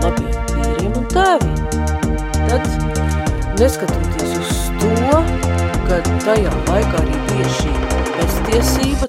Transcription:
0.00 0.10 A#1 medium
0.00 1.38 A#3 medium
0.00 1.38 A#4 medium
0.00 1.38 D5 medium
0.00 1.38 F5 medium
0.00 closed hi-hat medium
0.17 0.41 A#1 loud
0.17 kick medium
0.17 closed hi-hat medium
0.17 mid tom medium
0.33 closed hi-hat soft
0.48 0.72 A#1 loud
0.48 closed hi-hat medium
0.64 closed hi-hat medium
0.79 1.03 A#2 loud
0.79 kick medium
0.79 closed hi-hat medium
0.79 mid tom medium
0.95 closed hi-hat soft
1.10 1.22 A#1 medium
1.10 closed hi-hat medium
1.25 closed hi-hat soft
1.41 1.65 D#2 loud
1.41 3.86 D#3 medium
1.41 3.86 D#4 medium
1.41 3.86 A#4 medium
1.41 3.86 G5 medium
1.41 kick medium
1.41 closed hi-hat medium
1.41 mid tom medium
1.56 closed hi-hat soft
1.72 1.96 D#2 medium
1.72 closed hi-hat medium
1.87 closed hi-hat medium
2.03 2.15 D#2 medium
2.03 kick loud
2.03 closed hi-hat medium
2.03 mid tom medium
2.18 closed hi-hat soft
2.34 2.57 D#2 medium
2.34 closed hi-hat medium
2.49 closed hi-hat medium
2.65 2.88 D#2 medium
2.65 kick medium
2.65 closed hi-hat medium
2.65 mid tom medium
2.80 closed hi-hat soft
2.95 3.19 D#2 loud
2.95 closed hi-hat medium
3.11 closed hi-hat medium
3.26 3.50 D#1 loud
3.26 kick medium
3.26 closed hi-hat medium
3.26 mid tom medium
3.42 closed hi-hat soft
3.57 3.69 D#2 medium
3.57 closed hi-hat loud
3.73 closed hi-hat medium
3.88 4.12 F2 loud
3.88 6.33 F3 medium
3.88 8.79 C4 medium
3.88 6.33 A4 medium
3.88 6.33 F5 medium
3.88 kick medium
3.88 closed hi-hat medium
3.88 mid tom medium
4.04 closed hi-hat soft
4.19 4.43 F2 medium
4.19 closed hi-hat medium
4.19 mid tom medium
4.35 closed hi-hat soft
4.50 4.62 F2 medium
4.50 kick loud
4.50 closed hi-hat medium
4.50 mid tom medium
4.66 closed hi-hat soft
4.81 5.05 F2 medium
4.81 closed hi-hat medium
4.81 mid tom medium
4.97 closed hi-hat medium
5.12 5.36 F2 loud
5.12 kick loud
5.12 closed hi-hat medium
5.12 mid tom medium
5.28 closed hi-hat soft
5.43 5.67 F2 loud
5.43 closed hi-hat medium
5.43 mid tom medium
5.58 closed hi-hat soft
5.74 5.98 F1 loud
5.74 kick medium
5.74 closed hi-hat medium
5.74 mid tom medium
5.89 closed hi-hat soft
6.05 6.17 F2 medium
6.05 closed hi-hat medium
6.05 mid tom medium
6.20 closed hi-hat medium
6.36 6.60 C2 loud
6.36 8.81 C3 medium
6.36 8.81 A#4 medium
6.36 8.81 D#5 medium
6.36 kick loud
6.36 closed hi-hat medium
6.36 mid tom medium
6.51 closed hi-hat soft
6.51 mid tom medium
6.67 6.90 C2 medium
6.67 closed hi-hat medium
6.67 mid tom medium
6.82 closed hi-hat soft
6.82 mid tom medium
6.98 7.10 C2 medium
6.98 kick loud
6.98 closed hi-hat medium
6.98 mid tom medium
7.13 closed hi-hat soft
7.13 mid tom medium
7.29 7.52 C2 medium
7.29 closed hi-hat medium
7.29 mid tom loud
7.44 closed hi-hat medium
7.44 mid tom medium
7.59 7.83 C2 medium
7.59 kick loud
7.59 closed hi-hat medium
7.59 mid tom loud
7.67 mid tom medium
7.75 closed hi-hat soft
7.75 mid tom medium
7.83 mid tom medium
7.90 8.02 C2 loud
7.90 closed hi-hat medium
7.90 mid tom loud
7.98 mid tom medium
8.06 closed hi-hat medium
8.06 mid tom medium
8.14 mid tom medium
8.21 8.45 C2 medium
8.21 kick loud
8.21 closed hi-hat medium
8.21 mid tom loud
8.29 mid tom loud
8.37 closed hi-hat soft
8.37 mid tom medium
8.45 mid tom medium
8.52 8.76 C2 loud
8.52 closed hi-hat medium
8.52 mid tom loud
8.60 mid tom medium
8.68 closed hi-hat soft
8.68 mid tom loud
8.76 mid tom loud
8.83 9.04 C2 loud
8.83 9.04 C3 medium
8.83 9.04 C4 medium
8.83 9.04 G4 medium
8.83 9.04 D#5 medium
8.83 kick loud
8.83 closed hi-hat medium
8.83 crash loud
8.99 closed hi-hat soft

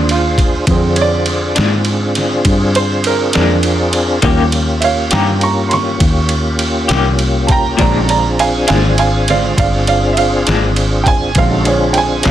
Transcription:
0.00 0.66 D#2 medium
0.00 0.66 D4 medium
0.00 0.66 F4 medium
0.00 0.65 G#4 medium
0.00 0.66 C5 medium
0.09 0.68 F4 medium
0.09 ride medium
0.38 kick medium
0.38 ride medium
0.67 1.54 F2 medium
0.67 4.21 D3 soft
0.67 4.20 C4 medium
0.67 4.21 C4 medium
0.67 4.20 D4 medium
0.67 4.21 F4 medium
0.67 4.20 G#4 medium
0.67 4.21 G#4 soft
0.67 kick loud
0.67 ride medium
0.96 1.00 C#5 medium
0.96 ride medium
1.01 2.74 D5 medium
1.26 ride medium
1.55 2.44 G#2 medium
1.55 1.75 A#2 medium
1.55 1.75 F3 medium
1.55 1.75 G#3 medium
1.55 1.74 D4 medium
1.55 snare loud
1.55 ride medium
1.85 ride medium
2.15 snare soft
2.15 ride medium
2.45 3.32 G2 medium
2.45 kick medium
2.45 ride medium
2.75 3.05 C5 medium
2.75 ride medium
3.04 3.34 A#4 medium
3.04 ride medium
3.33 4.22 F2 medium
3.33 3.54 A#2 medium
3.33 3.53 F3 medium
3.33 3.53 G#3 medium
3.33 3.53 D4 medium
3.33 4.20 D4 medium
3.33 4.51 A#4 medium
3.33 snare medium
3.33 ride medium
3.63 ride medium
3.93 ride medium
4.22 5.10 D#2 medium
4.22 4.41 D#3 medium
4.22 4.63 F3 soft
4.22 4.64 G3 soft
4.22 4.42 A#3 medium
4.22 7.76 A#3 medium
4.22 7.76 C#4 medium
4.22 4.42 C#4 medium
4.22 4.64 C#4 medium
4.22 7.76 F4 medium
4.22 7.76 G4 medium
4.22 4.43 G4 medium
4.22 kick loud
4.22 ride medium
4.52 ride medium
4.80 5.11 C#5 medium
4.80 4.84 E5 medium
4.80 5.13 F5 medium
4.80 ride medium
5.11 5.99 G2 medium
5.11 5.31 D#3 medium
5.11 5.31 A#3 medium
5.11 5.31 C#4 medium
5.11 5.30 G4 medium
5.11 5.41 G5 medium
5.11 5.41 A#5 medium
5.11 snare loud
5.11 ride medium
5.41 5.71 A#5 medium
5.41 5.72 C#6 medium
5.41 ride medium
5.69 5.72 C6 medium
5.69 ride medium
5.73 6.88 C#6 medium
5.73 snare soft
6.00 6.88 D#2 medium
6.00 kick medium
6.00 ride medium
6.29 ride medium
6.59 ride medium
6.88 7.77 C2 medium
6.88 7.09 D#3 medium
6.88 7.09 A#3 medium
6.88 7.08 C#4 medium
6.88 7.08 G4 medium
6.88 snare loud
6.88 ride medium
7.19 ride medium
7.47 7.51 A5 medium
7.47 kick medium
7.47 ride medium
7.51 7.79 G5 medium
7.51 7.79 A#5 medium
7.77 8.66 A#1 medium
7.77 7.96 A#2 medium
7.77 8.19 D3 soft
7.77 7.97 F3 medium
7.77 7.97 G#3 medium
7.77 8.19 G#3 soft
7.77 8.09 C#4 medium
7.77 7.97 D4 medium
7.77 8.10 D#4 medium
7.77 8.10 F#4 medium
7.77 8.10 A4 medium
7.77 8.07 D5 medium
7.77 8.09 A#5 medium
7.77 kick loud
7.77 ride medium
7.81 8.20 C4 medium
8.07 11.32 C4 medium
8.07 11.32 D4 medium
8.07 11.32 F4 medium
8.07 11.32 G#4 medium
8.07 8.37 D5 medium
8.07 8.39 A#5 medium
8.07 ride medium
8.39 8.66 F5 medium
8.39 8.67 G#5 medium
8.39 ride medium
8.67 9.56 G#1 medium
8.67 8.87 A#2 medium
8.67 8.87 F3 medium
8.67 8.86 G#3 medium
8.67 8.86 D4 medium
8.67 8.96 F5 medium
8.67 8.98 G#5 medium
8.67 snare loud
8.67 ride loud
8.98 9.27 F5 medium
8.98 9.28 G#5 medium
8.98 ride medium
9.28 9.56 D3 soft
9.28 9.56 G#3 soft
9.28 9.56 C4 soft
9.28 9.57 D5 medium
9.28 9.58 F5 medium
9.28 snare soft
9.28 ride medium
9.58 10.45 G1 medium
9.58 9.86 D5 medium
9.58 9.87 F5 medium
9.58 kick medium
9.58 ride medium
9.87 10.15 D5 medium
9.87 10.16 F5 medium
9.87 ride medium
10.13 10.17 E5 medium
10.17 10.46 F5 medium
10.17 ride medium
10.47 11.34 G#1 medium
10.47 10.66 A#2 medium
10.47 10.66 F3 medium
10.47 10.65 G#3 medium
10.47 10.65 D4 medium
10.47 snare loud
10.47 ride medium
10.76 ride medium
11.04 11.07 G5 medium
11.04 kick medium
11.04 ride medium
11.08 11.36 G#5 medium
11.35 12.22 A#1 medium
11.35 12.30 D3 soft
11.35 12.30 G#3 soft
11.35 12.30 C4 medium
11.35 11.67 C#4 medium
11.35 11.66 F5 medium
11.35 kick loud
11.35 ride medium
11.39 11.68 D#4 medium
11.39 11.67 F#4 medium
11.39 11.67 A4 medium
11.65 12.30 C4 medium
11.65 12.30 D4 medium
11.65 12.30 F4 medium
11.65 12.30 G#4 medium
11.65 11.96 C#5 medium
11.65 ride medium
11.93 11.96 G5 medium
11.93 ride medium
11.98 12.26 G#5 medium
12.23 12.30 C2 medium
12.23 12.30 A#2 medium
12.23 12.30 F3 medium
12.23 12.30 G#3 medium
12.23 12.30 D4 medium
12.23 12.30 F5 medium
12.23 snare loud
12.23 ride medium

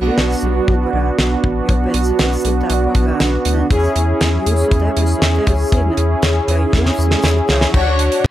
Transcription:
0.00 0.10 B1 loud
0.00 3.67 B3 medium
0.00 3.67 D4 medium
0.00 3.67 F#4 medium
0.18 0.35 B1 loud
0.18 snare loud
0.43 0.60 B1 loud
0.68 0.86 B1 loud
0.68 kick medium
0.93 1.11 B1 loud
1.18 1.36 B1 loud
1.18 snare loud
1.44 1.61 A1 medium
1.44 kick medium
1.69 1.87 B1 loud
1.69 kick loud
1.69 closed hi-hat medium
1.94 2.12 B1 loud
1.94 closed hi-hat medium
2.19 2.37 B1 loud
2.19 snare loud
2.19 closed hi-hat medium
2.45 2.62 B1 loud
2.45 closed hi-hat medium
2.70 2.87 B1 loud
2.70 closed hi-hat medium
2.95 3.13 B1 loud
2.95 kick medium
2.95 closed hi-hat medium
3.20 3.38 B1 loud
3.20 snare loud
3.20 closed hi-hat medium
3.45 3.63 D2 loud
3.45 closed hi-hat medium
3.70 3.88 E2 loud
3.70 7.70 C#4 medium
3.70 7.70 E4 medium
3.70 7.70 G#4 medium
3.70 kick loud
3.70 closed hi-hat medium
3.96 4.13 E2 loud
3.96 closed hi-hat medium
4.21 4.39 E2 loud
4.21 snare loud
4.21 closed hi-hat medium
4.46 4.64 E2 loud
4.46 closed hi-hat medium
4.71 4.89 E2 loud
4.71 kick medium
4.71 closed hi-hat medium
4.97 5.14 E2 loud
4.97 closed hi-hat medium
5.22 5.39 E2 loud
5.22 snare loud
5.22 closed hi-hat medium
5.47 5.65 D2 loud
5.47 kick medium
5.47 closed hi-hat medium
5.72 5.90 E2 loud
5.72 kick loud
5.72 closed hi-hat medium
5.97 6.15 E2 loud
5.97 closed hi-hat medium
6.22 6.40 E2 loud
6.22 snare loud
6.22 closed hi-hat medium
6.48 6.66 E2 loud
6.48 closed hi-hat medium
6.73 6.91 E2 loud
6.73 kick medium
6.73 snare medium
6.86 snare medium
6.98 7.16 E2 loud
7.11 snare medium
7.24 7.41 E2 loud
7.24 snare medium
7.49 7.66 C#2 loud
7.49 snare loud
7.61 snare medium
7.74 8.09 D2 loud
7.74 8.26 D4 medium
7.74 8.26 F#4 medium
7.74 8.26 C#5 medium
7.74 kick loud
7.74 crash medium
7.99 closed hi-hat medium
8.12 closed hi-hat medium

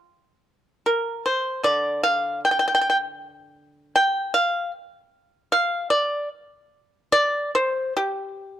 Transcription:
0.86 1.23 A#4 medium
1.26 1.62 C5 medium
1.63 3.95 D3 soft
1.63 2.00 D5 medium
2.03 2.40 F5 medium
2.45 2.50 G5 medium
2.51 2.58 G5 medium
2.59 2.66 G5 medium
2.68 2.73 G5 medium
2.75 2.80 G5 medium
2.81 2.88 G5 medium
2.90 2.96 G5 medium
3.96 4.32 G5 medium
4.34 4.71 F5 medium
5.52 5.89 F5 medium
5.90 6.28 D5 medium
7.12 7.50 D5 loud
7.55 7.93 C5 medium
7.97 8.59 G4 medium

